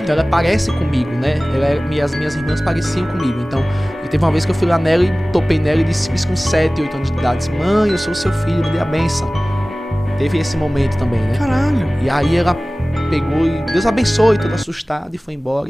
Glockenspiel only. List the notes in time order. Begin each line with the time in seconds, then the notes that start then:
0.69 D6
1.41 E6
2.13 G#6
2.49 F#6
2.84 E6
3.20 C#6
3.56 D6
6.47 C#6
7.18 D6
7.89 F#6
8.27 E6
8.64 D6
8.99 B5
9.35 C#6
12.23 D6
12.97 E6
13.68 G#6
14.04 F#6
14.40 E6